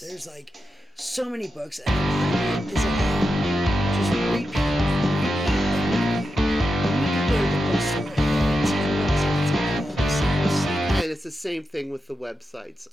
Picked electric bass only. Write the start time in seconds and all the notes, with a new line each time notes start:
1.88 G1
2.32 A#1
2.77 D2
3.00 G1
3.43 F2
3.67 G1
4.11 A#1
4.57 D2
4.79 G1
5.24 F2
5.48 G1
5.92 A#1
6.38 D2
6.60 G1
7.05 F2
7.29 G1
7.72 A#1
8.18 D2
8.63 G1
9.09 G1
9.54 A#1
9.99 D2
10.22 G1
10.66 F2
10.90 G1